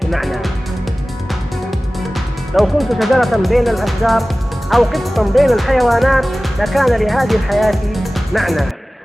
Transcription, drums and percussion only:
0.02 kick, cross-stick, closed hi-hat
0.12 closed hi-hat
0.23 open hi-hat
0.34 closed hi-hat
0.45 kick, cross-stick, clap, closed hi-hat
0.55 closed hi-hat
0.66 open hi-hat
0.77 closed hi-hat
0.87 kick, cross-stick, closed hi-hat
0.98 closed hi-hat
1.09 open hi-hat
1.20 cross-stick, closed hi-hat
1.30 kick, clap, closed hi-hat
1.41 closed hi-hat
1.52 open hi-hat
1.62 cross-stick, closed hi-hat
1.73 kick, closed hi-hat
1.84 closed hi-hat
1.95 open hi-hat
2.05 cross-stick, closed hi-hat
2.16 kick, clap, closed hi-hat
2.27 closed hi-hat
2.37 cross-stick, open hi-hat
2.48 closed hi-hat
2.59 kick, closed hi-hat
2.70 closed hi-hat
2.80 cross-stick, open hi-hat
2.91 closed hi-hat
3.02 clap, closed hi-hat
3.12 closed hi-hat
3.23 cross-stick, open hi-hat
3.34 closed hi-hat
3.45 kick, closed hi-hat, shaker
3.55 closed hi-hat, shaker
3.66 open hi-hat
3.77 closed hi-hat, shaker
3.87 kick, clap, closed hi-hat, shaker
3.98 cross-stick, closed hi-hat, shaker
4.09 open hi-hat
4.19 closed hi-hat, shaker
4.30 kick, closed hi-hat, shaker
4.41 closed hi-hat, shaker
4.52 cross-stick, open hi-hat
4.62 closed hi-hat, shaker
4.73 kick, clap, closed hi-hat, shaker
4.84 closed hi-hat, shaker
4.95 open hi-hat
5.05 closed hi-hat, shaker
5.15 kick, cross-stick, closed hi-hat, shaker
5.27 closed hi-hat, shaker
5.37 open hi-hat
5.48 closed hi-hat, shaker
5.59 kick, clap, closed hi-hat, shaker
5.70 cross-stick, closed hi-hat, shaker
5.80 open hi-hat
5.91 closed hi-hat, shaker
6.02 kick, closed hi-hat, shaker
6.12 closed hi-hat, shaker
6.23 open hi-hat
6.33 cross-stick, clap, closed hi-hat, shaker
6.45 kick, clap, closed hi-hat, shaker
6.55 closed hi-hat, shaker
6.66 open hi-hat
6.76 closed hi-hat, shaker
6.87 kick, cross-stick, closed hi-hat, shaker
6.98 closed hi-hat, shaker
7.09 open hi-hat
7.20 closed hi-hat, shaker
7.30 kick, clap, closed hi-hat, shaker
7.41 closed hi-hat, shaker
7.52 open hi-hat
7.62 closed hi-hat, shaker
7.73 kick, closed hi-hat, shaker
7.83 closed hi-hat, shaker
7.94 open hi-hat
8.05 cross-stick, closed hi-hat, shaker
8.16 kick, clap, closed hi-hat, shaker
8.27 closed hi-hat, shaker
8.37 open hi-hat
8.48 closed hi-hat, shaker
8.59 kick, closed hi-hat, shaker

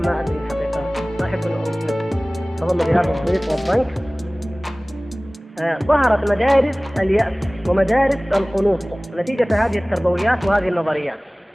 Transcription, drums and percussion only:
0.04 kick, closed hi-hat
0.27 kick, closed hi-hat
0.50 closed hi-hat
0.73 closed hi-hat
0.96 clap, closed hi-hat
1.19 kick, closed hi-hat
1.42 closed hi-hat
1.65 closed hi-hat
1.73 closed hi-hat
1.81 closed hi-hat
1.88 closed hi-hat
2.00 cross-stick
2.11 kick, closed hi-hat
2.35 closed hi-hat
2.58 closed hi-hat
2.69 closed hi-hat
2.81 clap, closed hi-hat
3.04 kick, closed hi-hat
3.15 clap
3.27 kick, snare, closed hi-hat
3.35 snare
3.42 snare
3.50 snare, closed hi-hat, open hi-hat
3.58 snare, closed hi-hat
3.65 snare
3.73 kick, closed hi-hat
3.96 kick, closed hi-hat
4.19 closed hi-hat
4.42 closed hi-hat
4.65 clap, closed hi-hat
4.88 closed hi-hat
5.12 closed hi-hat
5.35 closed hi-hat
5.58 closed hi-hat
5.81 kick, closed hi-hat
6.04 closed hi-hat
6.27 cross-stick, closed hi-hat
6.50 clap, closed hi-hat
6.73 closed hi-hat
6.84 clap
6.96 kick, closed hi-hat
7.19 kick, closed hi-hat
7.42 kick, closed hi-hat
7.65 kick, closed hi-hat
7.88 closed hi-hat
8.11 closed hi-hat
8.35 clap, closed hi-hat
8.58 closed hi-hat
8.81 closed hi-hat
9.04 closed hi-hat
9.27 closed hi-hat
9.38 cross-stick
9.50 kick, open hi-hat
9.73 closed hi-hat
9.96 closed hi-hat
10.19 clap, closed hi-hat
10.42 kick, clap, closed hi-hat
10.54 clap

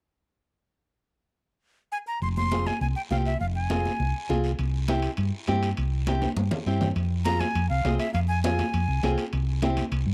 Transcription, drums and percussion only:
2.22 high conga, long guiro
2.37 high conga
2.51 high conga, short guiro
2.67 high conga, short guiro
2.81 high conga, long guiro
3.11 high conga, short guiro
3.26 short guiro
3.41 high conga, long guiro
3.70 high conga, short guiro
3.85 high conga, short guiro
4.00 high conga, long guiro
4.29 high conga, short guiro
4.44 short guiro
4.59 high conga, high timbale, long guiro
4.88 high conga, high timbale, short guiro
5.02 high timbale, short guiro
5.17 high conga, high timbale, long guiro
5.47 high conga, high timbale, short guiro
5.63 high timbale, short guiro
5.77 high conga, high timbale, long guiro
6.07 high conga, high timbale, short guiro
6.22 high conga, high timbale, short guiro
6.37 high conga, long guiro
6.51 low conga, low timbale
6.66 short guiro
6.81 low conga, low timbale, short guiro
6.96 high conga, high timbale, long guiro
7.25 high conga, high timbale, short guiro
7.40 high conga, high timbale, short guiro
7.55 high conga, high timbale, long guiro
7.85 high conga, high timbale, low timbale, short guiro
8.00 high timbale, short guiro
8.14 high conga, high timbale, long guiro
8.44 high conga, high timbale, short guiro
8.59 high conga, high timbale, short guiro
8.73 high conga, high timbale, long guiro
9.03 high conga, high timbale, low timbale, short guiro
9.18 high timbale, short guiro
9.33 high conga, high timbale, long guiro
9.62 high conga, high timbale, short guiro
9.77 high conga, high timbale, short guiro
9.92 high conga, high timbale, long guiro

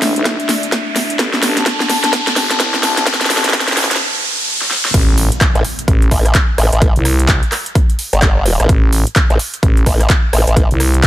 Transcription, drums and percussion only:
0.02 snare, open hi-hat
0.16 closed hi-hat
0.25 kick, snare, closed hi-hat
0.40 closed hi-hat
0.49 snare, open hi-hat
0.63 closed hi-hat
0.72 kick, snare, closed hi-hat
0.96 snare, open hi-hat
1.10 closed hi-hat
1.19 kick, snare, closed hi-hat
1.33 snare
1.43 snare, open hi-hat
1.57 snare, closed hi-hat
1.66 kick, snare, closed hi-hat
1.80 snare
1.90 snare, open hi-hat
2.04 snare, closed hi-hat
2.13 kick, snare, closed hi-hat
2.27 snare, closed hi-hat
2.36 kick, snare, open hi-hat
2.51 snare, closed hi-hat
2.60 kick, snare, closed hi-hat
2.74 snare
2.83 snare, open hi-hat
2.97 snare, closed hi-hat
3.07 kick, snare, closed hi-hat
3.14 snare
3.21 snare, closed hi-hat
3.25 snare
3.30 snare, open hi-hat
3.37 snare
3.44 snare, closed hi-hat
3.49 snare
3.53 kick, snare, closed hi-hat
3.61 snare
3.68 snare, closed hi-hat
3.72 snare
3.77 snare, open hi-hat
3.84 snare
3.91 snare, closed hi-hat
3.96 snare
4.62 snare
4.71 snare
4.85 snare
4.94 kick, closed hi-hat, crash
5.18 open hi-hat
5.32 closed hi-hat
5.41 kick, clap, closed hi-hat
5.55 closed hi-hat
5.65 open hi-hat
5.79 closed hi-hat
5.88 kick, closed hi-hat
6.02 closed hi-hat
6.11 kick, open hi-hat
6.26 cross-stick, closed hi-hat
6.35 kick, clap, closed hi-hat
6.58 cross-stick, open hi-hat
6.73 closed hi-hat
6.82 kick, closed hi-hat
6.96 closed hi-hat
7.05 cross-stick, open hi-hat
7.19 closed hi-hat
7.28 kick, clap, closed hi-hat
7.43 closed hi-hat
7.52 cross-stick, clap, open hi-hat
7.66 closed hi-hat
7.75 kick, closed hi-hat
7.90 closed hi-hat
7.99 open hi-hat
8.13 closed hi-hat
8.22 kick, clap, closed hi-hat
8.46 open hi-hat
8.60 cross-stick, closed hi-hat
8.69 kick, closed hi-hat
8.93 open hi-hat
9.07 closed hi-hat
9.16 kick, clap, closed hi-hat
9.30 closed hi-hat
9.39 open hi-hat
9.54 closed hi-hat
9.63 kick, closed hi-hat
9.77 closed hi-hat
9.86 kick, open hi-hat
10.01 cross-stick, closed hi-hat
10.10 kick, clap, closed hi-hat
10.33 cross-stick, open hi-hat
10.47 closed hi-hat
10.57 kick, closed hi-hat
10.71 closed hi-hat
10.80 cross-stick, open hi-hat
10.94 closed hi-hat
11.03 kick, clap, closed hi-hat

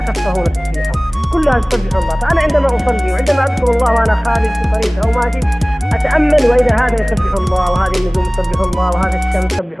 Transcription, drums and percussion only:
0.07 closed hi-hat
0.15 finger snap, snare, closed hi-hat
0.35 closed hi-hat
0.46 kick, closed hi-hat
0.55 closed hi-hat
0.65 closed hi-hat
0.74 closed hi-hat
0.85 closed hi-hat
0.94 kick, closed hi-hat
1.13 closed hi-hat
1.24 kick, closed hi-hat
1.33 closed hi-hat
1.43 closed hi-hat
1.52 kick
1.63 closed hi-hat
1.71 finger snap, snare, closed hi-hat
1.91 kick, closed hi-hat
2.02 closed hi-hat
2.11 closed hi-hat
2.21 closed hi-hat
2.30 kick, closed hi-hat
2.41 closed hi-hat
2.50 kick, closed hi-hat
2.69 closed hi-hat
2.79 kick, closed hi-hat
2.89 closed hi-hat
2.99 closed hi-hat
3.08 open hi-hat
3.19 closed hi-hat
3.27 finger snap, snare, closed hi-hat
3.47 closed hi-hat
3.57 kick, closed hi-hat
3.67 closed hi-hat
3.73 closed hi-hat
3.80 closed hi-hat
3.86 closed hi-hat
3.96 closed hi-hat
4.06 kick, closed hi-hat
4.25 closed hi-hat
4.35 kick, closed hi-hat
4.45 closed hi-hat
4.55 closed hi-hat
4.64 kick
4.74 closed hi-hat
4.83 finger snap, snare, closed hi-hat
5.03 kick, closed hi-hat
5.13 closed hi-hat
5.22 closed hi-hat
5.33 closed hi-hat
5.42 kick, closed hi-hat
5.52 closed hi-hat
5.61 kick, closed hi-hat
5.81 closed hi-hat
5.91 kick, closed hi-hat
6.00 closed hi-hat
6.11 closed hi-hat
6.30 closed hi-hat
6.38 finger snap, snare, closed hi-hat
6.59 closed hi-hat
6.69 kick, closed hi-hat
6.78 closed hi-hat
6.89 closed hi-hat
6.98 closed hi-hat
7.08 closed hi-hat
7.17 kick, closed hi-hat
7.37 closed hi-hat
7.47 kick, closed hi-hat
7.56 closed hi-hat
7.67 closed hi-hat
7.76 kick
7.86 closed hi-hat
7.94 finger snap, snare, closed hi-hat
8.14 kick, closed hi-hat
8.25 closed hi-hat
8.34 closed hi-hat
8.44 closed hi-hat
8.54 kick, closed hi-hat
8.64 closed hi-hat
8.73 kick, closed hi-hat
8.92 closed hi-hat
9.03 kick, closed hi-hat
9.12 closed hi-hat
9.22 closed hi-hat
9.32 open hi-hat
9.42 closed hi-hat
9.50 finger snap, snare, closed hi-hat

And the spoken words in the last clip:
تفقهون تسبيحه. كلها تسبح الله. فأنا عندما أصلي وعندما أذكر الله وأنا خالد في طريقي أو ماشي أتأمل وإذا هذا يسبح الله وهذه النجوم تسبح الله وهذا الشمس تسبح